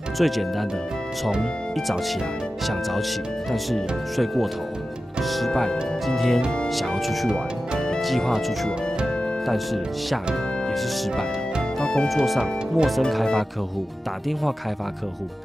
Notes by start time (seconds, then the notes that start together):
0.03 C3 C4 E4 G4 C5, frame drum
0.70 D5, frame drum
0.88 C4 E4 G4 E5, frame drum
1.12 frame drum
1.31 F2 A3 C4 F4 A4 F5, frame drum
1.76 G5
1.98 F5, frame drum
2.18 G2 E5, frame drum
2.40 D5, frame drum
2.58 A2 A3 C4 E4 A4 C5, frame drum
3.25 D5, frame drum
3.45 G2 A3 E5, frame drum
3.67 D5, frame drum
3.86 F2 A3 C4 F4 A4 C5, frame drum
4.53 frame drum
4.75 frame drum
4.96 frame drum
5.14 C3 E3 C4 E4 G4 C5, frame drum
5.80 D5, frame drum
5.99 E3 C4 E4 G4 E5, frame drum
6.23 frame drum
6.40 A#2 D3 D4 G4 A#4, frame drum
6.44 A#2 F5
6.83 D3 D4 G4 A#4
6.87 G5
7.08 frame drum
7.28 C3 E3, frame drum
7.50 frame drum
7.67 D3 F3 A3 A4 D5 F5, frame drum
7.93 E5
8.14 F5
8.35 E5, frame drum
8.56 E3 F3 F5, frame drum
8.77 D5, frame drum
8.95 F3 A3 F4 A4 C5, frame drum
9.63 frame drum
9.84 D3, frame drum
10.06 frame drum
10.24 C3 G3 C4 E4 G4 C5, frame drum
10.92 D5, frame drum
11.09 G3 C4 E4 G4 E5, frame drum
11.34 frame drum
11.51 F2 A3 C4 F4 A4 F5, frame drum
11.76 A5
11.98 G5
12.19 frame drum
12.40 G2, frame drum
12.61 frame drum
12.79 A2 A3 C4 E4 A4 C5, frame drum
13.04 D5
13.25 E5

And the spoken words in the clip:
最简单的，从一早起来想早起，但是睡过头，失败了。今天想要出去玩，也计划出去玩了，但是下雨也是失败了。到工作上，陌生开发客户，打电话开发客户，